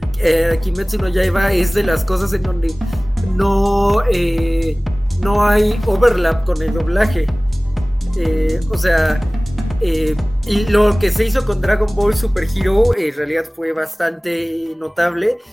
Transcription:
0.03 kick
0.27 F1, open hi-hat
0.39 F1
0.51 kick
0.75 F1, open hi-hat
0.87 F1
0.99 kick
1.24 F2, open hi-hat
1.36 F1, percussion blips
1.48 kick
1.60 percussion blips
1.72 F1, open hi-hat
1.84 F1, percussion blips
1.96 kick
2.20 F1, open hi-hat
2.33 F1
2.44 kick
2.69 F1, open hi-hat
2.81 F1, percussion blips
2.93 kick
3.17 F2, open hi-hat, percussion blips
3.29 F1
3.41 kick
3.65 F1, open hi-hat
3.78 F1
3.90 kick
4.14 F1, open hi-hat
4.26 F1
4.38 kick
4.62 F1, open hi-hat
4.75 F1
4.86 kick
5.10 F2, open hi-hat
5.23 F1, percussion blips
5.35 kick
5.47 percussion blips
5.59 F1, open hi-hat
5.71 F1, percussion blips
5.83 kick
5.95 percussion blips
6.07 F1, open hi-hat
6.20 F1
6.32 kick
6.56 F1, open hi-hat
6.68 F1, percussion blips
6.80 kick
7.04 F2, open hi-hat, percussion blips
7.16 F1
7.28 kick
7.52 F1, open hi-hat
7.65 F1
7.77 kick, closed hi-hat
8.01 F1, open hi-hat
8.13 F1, closed hi-hat
8.25 kick, closed hi-hat
8.49 F1, open hi-hat
8.62 F1, closed hi-hat
8.73 kick, closed hi-hat
8.98 F2, open hi-hat
9.10 F1, closed hi-hat, percussion blips
9.22 kick, closed hi-hat
9.34 percussion blips
9.46 F1, open hi-hat
9.58 F1, closed hi-hat, percussion blips
9.70 kick, closed hi-hat
9.95 F1, open hi-hat
10.07 F1, closed hi-hat
10.19 kick, closed hi-hat
10.43 F1, open hi-hat
10.55 F1, closed hi-hat, percussion blips
10.67 kick, closed hi-hat
10.91 F2, open hi-hat, percussion blips
11.04 F1, closed hi-hat
11.16 kick, closed hi-hat
11.40 F1, open hi-hat
11.52 F1, closed hi-hat
11.64 kick, closed hi-hat
11.88 F1, open hi-hat
12.00 F1, closed hi-hat
12.12 kick, closed hi-hat
12.36 F1, open hi-hat
12.49 F1, closed hi-hat
12.61 kick, closed hi-hat
12.85 F2, open hi-hat

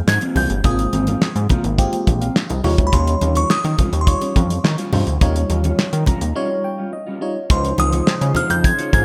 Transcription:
0.07 G#2 G#6, muted clean electric guitar stroke, snare, clap, muted conga
0.21 A#3 C4 F4, closed hi-hat, muted conga
0.35 C2 G#3 A#3 C4 F4 G4 G#4 G6, open hi-hat, high conga, low conga
0.50 G1, muted clean electric guitar stroke, closed hi-hat
0.64 G#1 G#3 A#3 C4 F4 G#4 D#6, kick, closed hi-hat, muted conga, low conga
0.71 C4
0.79 closed hi-hat, muted conga
0.93 G#1 A#3 C4 F4, closed hi-hat, high conga
1.07 A#3 C4 F4, closed hi-hat, high conga
1.21 G#2, snare, clap, muted conga
1.36 G#2, muted clean electric guitar stroke, closed hi-hat
1.49 A#3 C4 F4, kick, closed hi-hat, high conga, low conga
1.64 G#1, muted clean electric guitar stroke, closed hi-hat
1.78 G#3 A#3 C4 F4 G4, kick, closed hi-hat, muted conga
1.93 muted clean electric guitar stroke, closed hi-hat, muted conga
2.07 A#1 C5, muted clean electric guitar stroke, kick, closed hi-hat, high conga
2.21 A#3 C4 F4 F5, closed hi-hat
2.36 snare, clap
2.50 C2 D#5, muted clean electric guitar stroke, closed hi-hat, muted conga
2.64 D#2 G3 C#4 D#4 F4 C#5, open hi-hat, high conga, low conga
2.78 D2, muted clean electric guitar stroke, kick, closed hi-hat
2.87 B5
2.92 D#2 G3 C#4 F4 C6, kick, closed hi-hat, low conga
3.07 closed hi-hat, muted conga
3.21 D#2 G3 C#4 F4, closed hi-hat, high conga
3.35 G3 C#4 G4 C#6, closed hi-hat, high conga
3.50 D#3 D#6, muted clean electric guitar stroke, snare, clap, muted conga
3.64 D#3, muted clean electric guitar stroke, closed hi-hat, muted conga
3.78 G3 C#4 F4, kick, closed hi-hat, high conga, low conga
3.92 D#2, muted clean electric guitar stroke, closed hi-hat
4.01 C6
4.07 G3 D#4 F4 C#5 C#6, muted clean electric guitar stroke, kick, closed hi-hat, muted conga
4.21 G3 C#4 G4, closed hi-hat, muted conga
4.35 F2 G3 C#4 F4, kick, closed hi-hat, high conga
4.50 muted clean electric guitar stroke, closed hi-hat
4.64 D#3, muted clean electric guitar stroke, snare, clap
4.78 G3 C#4 F4, closed hi-hat
4.92 G2 G3 C#4 D#4 F4 G4 C5, open hi-hat, high conga, low conga
5.07 D2, muted clean electric guitar stroke, closed hi-hat
5.21 D#2 G3 C#4 D#4 F4 C#5, kick, closed hi-hat, muted conga, low conga
5.36 closed hi-hat
5.50 D#2 G3 C#4 F4, closed hi-hat, high conga
5.64 G3 C#4 F4, closed hi-hat, high conga
5.78 D#3, muted clean electric guitar stroke, snare, clap, muted conga
5.93 D#3, muted clean electric guitar stroke, closed hi-hat
6.06 G3 C#4 F4 A#5, kick, closed hi-hat, high conga, low conga
6.21 D#2, muted clean electric guitar stroke, closed hi-hat
6.35 G3 C#4 D#4 F4 C#5 F5
6.50 muted clean electric guitar stroke
6.64 G5, muted clean electric guitar stroke
6.78 G3 C#4 F4
6.92 D#5, muted clean electric guitar stroke
7.06 G3 C#4 F4
7.21 G3 D#4 F4 C#5, muted clean electric guitar stroke
7.35 muted clean electric guitar stroke
7.49 C#2 C#3 F3 G#3 C#4 D#4 F4 C5 C6, kick, closed hi-hat, muted conga
7.65 closed hi-hat, muted conga
7.78 C#2 D#4 F4 C5 D#6, closed hi-hat, high conga
7.92 D#4 F4 C#5, closed hi-hat, high conga
8.07 C#3, muted clean electric guitar stroke, snare, clap
8.21 C#3, muted clean electric guitar stroke, closed hi-hat, muted conga
8.35 D#4 F4 C5 F6, closed hi-hat, high conga, low conga
8.50 F2 G6, muted clean electric guitar stroke, closed hi-hat
8.64 G#6, muted clean electric guitar stroke, kick, closed hi-hat, muted conga
8.78 D#4 F4 C#5, closed hi-hat
8.93 G#2 D#4 F4 C5 G#6, kick, closed hi-hat, high conga

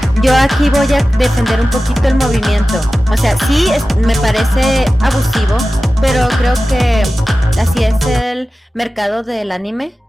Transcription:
0.02 A2, kick, closed hi-hat, cabasa
0.16 A3, closed hi-hat
0.27 A1 D3, open hi-hat, cabasa
0.40 B2, closed hi-hat, cabasa
0.51 C4, kick, clap, closed hi-hat, cabasa
0.65 G3, closed hi-hat
0.74 A1 A3, open hi-hat, cabasa
0.88 A1, closed hi-hat, cabasa
0.99 A2, kick, closed hi-hat, cabasa
1.13 A1 A3, closed hi-hat
1.24 A1 A2, clap, open hi-hat, cabasa
1.37 A2, closed hi-hat, cabasa
1.48 C4, kick, clap, closed hi-hat, cabasa
1.61 G2, closed hi-hat
1.72 A1 A3, open hi-hat, cabasa
1.86 A1, closed hi-hat, cabasa
1.96 A2, kick, closed hi-hat, cabasa
2.10 A3, closed hi-hat
2.20 A1 D3, open hi-hat, cabasa
2.34 B2, closed hi-hat, cabasa
2.44 C4, kick, clap, closed hi-hat, cabasa
2.58 G3, closed hi-hat
2.69 A1 A3, open hi-hat, cabasa
2.82 A1, closed hi-hat, cabasa
2.92 A2, kick, closed hi-hat, cabasa
3.07 A1 A3, closed hi-hat
3.17 A1 A2, open hi-hat, cabasa
3.31 A2, closed hi-hat, cabasa
3.41 C4, kick, clap, closed hi-hat, cabasa
3.55 G2, closed hi-hat
3.66 A1 A3, open hi-hat, cabasa
3.79 A1, closed hi-hat, cabasa
3.90 A2, kick, closed hi-hat, cabasa
4.03 A3, closed hi-hat
4.14 A1 D3, open hi-hat, cabasa
4.27 B2, closed hi-hat, cabasa
4.38 C4, kick, clap, closed hi-hat, cabasa
4.52 G3, closed hi-hat
4.62 A1 A3, open hi-hat, cabasa
4.75 A1, closed hi-hat, cabasa
4.87 A2, kick, closed hi-hat, cabasa
5.00 A1 A3, closed hi-hat
5.11 A1 A2, clap, open hi-hat, cabasa
5.24 A2, closed hi-hat, cabasa
5.35 C4, kick, clap, closed hi-hat, cabasa
5.48 G2, closed hi-hat
5.59 A1 A3, open hi-hat, cabasa
5.73 A1, closed hi-hat, cabasa
5.83 A2, kick, closed hi-hat, cabasa
5.97 A3, closed hi-hat
6.07 A1 D3, open hi-hat, cabasa
6.21 B2, closed hi-hat, cabasa
6.32 C4, kick, clap, closed hi-hat, cabasa
6.45 G3, closed hi-hat
6.55 A1 A3, open hi-hat, cabasa
6.69 A1, closed hi-hat, cabasa
6.80 A2, kick, closed hi-hat, cabasa
6.94 A1 A3, closed hi-hat
7.04 A1 A2, open hi-hat, cabasa
7.17 A2, closed hi-hat, cabasa
7.28 A2, kick, clap, closed hi-hat, cabasa
7.42 A2, closed hi-hat
7.53 E2 B2, open hi-hat, cabasa
7.66 E3, closed hi-hat, cabasa
7.77 A2, kick, closed hi-hat, cabasa
7.90 A3, closed hi-hat
8.01 A1 D3, open hi-hat, cabasa
8.15 B2, closed hi-hat, cabasa

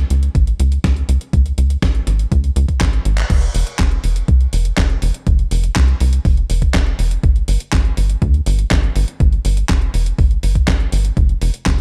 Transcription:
0.10 C#2, closed hi-hat
0.23 closed hi-hat
0.35 G#1, kick, closed hi-hat
0.47 closed hi-hat
0.60 C#2, closed hi-hat
0.72 closed hi-hat
0.84 C#2, kick, snare, closed hi-hat
0.96 closed hi-hat
1.09 C#2, closed hi-hat
1.21 closed hi-hat
1.33 C#2, kick, closed hi-hat
1.46 closed hi-hat
1.58 C#2, closed hi-hat
1.70 closed hi-hat
1.82 G#1, kick, snare, closed hi-hat
1.95 closed hi-hat
2.07 G#1, snare, closed hi-hat
2.19 closed hi-hat
2.32 C#2, kick, closed hi-hat
2.44 closed hi-hat
2.56 C#2, closed hi-hat
2.68 kick, closed hi-hat
2.81 G#1, kick, snare, clap, closed hi-hat
2.93 closed hi-hat
3.05 G#1, closed hi-hat
3.18 clap, closed hi-hat
3.30 F1, kick, closed hi-hat, crash
3.42 closed hi-hat
3.54 F1, open hi-hat
3.67 closed hi-hat
3.79 F1, kick, snare, clap, closed hi-hat
3.91 closed hi-hat
4.04 F1, open hi-hat
4.16 closed hi-hat
4.28 C2, kick, closed hi-hat
4.41 closed hi-hat
4.53 F1, open hi-hat
4.65 closed hi-hat
4.77 F1, kick, snare, clap, closed hi-hat
4.90 closed hi-hat
5.02 F1, open hi-hat
5.14 closed hi-hat
5.27 F1, kick, closed hi-hat
5.39 closed hi-hat
5.51 F1, open hi-hat
5.64 closed hi-hat
5.76 C2, kick, snare, clap, closed hi-hat
5.88 closed hi-hat
6.00 C2, open hi-hat
6.13 closed hi-hat
6.25 F1, kick, open hi-hat
6.37 closed hi-hat
6.50 F1, open hi-hat
6.62 kick, closed hi-hat
6.74 F1, kick, snare, clap, closed hi-hat
6.87 closed hi-hat
6.99 F1, open hi-hat
7.11 closed hi-hat
7.23 G1, kick, closed hi-hat
7.36 closed hi-hat
7.48 G1, open hi-hat
7.60 closed hi-hat
7.73 G1, kick, snare, clap, closed hi-hat
7.85 closed hi-hat
7.97 G1, open hi-hat
8.10 closed hi-hat
8.22 D2, kick, closed hi-hat
8.34 closed hi-hat
8.46 G1, open hi-hat
8.59 closed hi-hat
8.71 G1, kick, snare, clap, closed hi-hat
8.83 closed hi-hat
8.96 G1, open hi-hat
9.08 closed hi-hat
9.20 G1, kick, closed hi-hat
9.32 closed hi-hat
9.45 G1, open hi-hat
9.57 closed hi-hat
9.69 F1, kick, snare, clap, closed hi-hat
9.82 closed hi-hat
9.94 F1, open hi-hat
10.06 closed hi-hat
10.19 G1, kick, open hi-hat
10.31 closed hi-hat
10.43 G1, open hi-hat
10.55 kick, closed hi-hat
10.68 G1, kick, snare, clap, closed hi-hat
10.80 closed hi-hat
10.92 G1, open hi-hat
11.05 closed hi-hat
11.17 F1, kick, closed hi-hat
11.29 closed hi-hat
11.42 F1, open hi-hat
11.54 closed hi-hat
11.66 F1, kick, snare, clap, closed hi-hat

